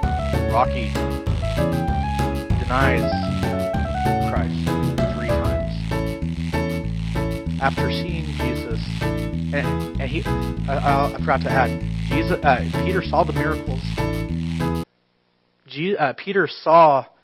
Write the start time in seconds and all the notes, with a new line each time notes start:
0.03 C#2 F#5, high conga, low conga, long guiro
0.19 C#2 E5
0.33 A2 C#4 F#4 A4 C#5, high conga, low conga, short guiro
0.49 high conga, short guiro
0.64 C#2, high conga, long guiro
0.95 C#4 E4 G#4, high conga, short guiro
1.10 short guiro
1.26 G#1, high conga, low conga, long guiro
1.42 G#1 E5
1.57 E2 C#4 E4 G#4 D5, high conga, short guiro
1.72 G5, high conga, short guiro
1.88 C#2 G5, high conga, low conga, long guiro
2.03 G#5
2.19 C#4 E4 G#4, high conga, short guiro
2.35 short guiro
2.50 G#1, high conga, low conga, long guiro
2.66 G#1
2.81 E2 C#4 E4 G#4, high conga, low conga, short guiro
2.97 high conga, short guiro
3.02 E5
3.12 F#2 G5, high conga, long guiro
3.23 E5
3.27 high conga
3.33 E5
3.43 C#4 F#4 A4 G5, high conga, short guiro
3.53 E5
3.59 E5, short guiro
3.73 C#2 G5, high conga, low conga, long guiro
3.85 E5
3.89 C#2
3.95 F#5
4.05 A2 C#4 F#4 A4, high conga, short guiro
4.20 high conga, short guiro
4.36 E2, high conga, low conga, long guiro
4.66 B3 E4 G#4, high conga, short guiro
4.83 high conga, short guiro
4.98 B1 E5, high conga, long guiro
5.13 D2
5.28 C#2 B3 E4 G#4 D5, low conga, short guiro
5.44 B1 E5, low conga, short guiro
5.60 A1, high conga, long guiro
5.91 C#4 E4 A4, high conga, short guiro
6.07 short guiro
6.22 E2, high conga, long guiro
6.37 E2
6.53 E2 C#4 E4 A4, high conga, short guiro
6.70 short guiro
6.84 A1, high conga, long guiro
7.15 C#4 E4 A4, high conga, short guiro
7.31 short guiro
7.46 E2, high conga, long guiro
7.62 E2
7.77 E2 C#4 E4 A4, high conga, short guiro
7.93 short guiro
8.08 D2, high conga, long guiro
8.39 D4 E4 A4, high conga, short guiro
8.55 short guiro
8.70 A1, high conga, long guiro
8.86 A1
9.01 A1 D4 E4 A4, high conga, short guiro
9.18 short guiro
9.32 E2, high conga, long guiro
9.63 B3 E4 G#4, high conga, short guiro
9.80 short guiro
9.95 B1, high conga, long guiro
10.10 B1
10.25 B1 B3 E4 G#4, high conga, short guiro
10.42 short guiro
10.56 A1, high conga, long guiro
10.88 C#4 E4 A4, high conga, short guiro
11.03 short guiro
11.19 E2, high conga, long guiro
11.34 E2
11.49 E2 C#4 E4 A4, high conga, short guiro
11.65 short guiro
11.80 A1, high conga, long guiro
12.11 C#4 E4 A4, high conga, short guiro
12.27 short guiro
12.43 E2, high conga, long guiro
12.58 E2
12.73 E2 C#4 E4 A4, high conga, short guiro
12.89 short guiro
13.04 D2, high conga, long guiro
13.35 D4 E4 A4, high conga, short guiro
13.51 short guiro
13.66 A1, high conga, long guiro
13.83 A1
13.97 A1 D4 E4 A4, high conga, short guiro
14.13 short guiro
14.29 E2, high conga, long guiro
14.60 B3 E4 G#4, high conga, short guiro
14.75 short guiro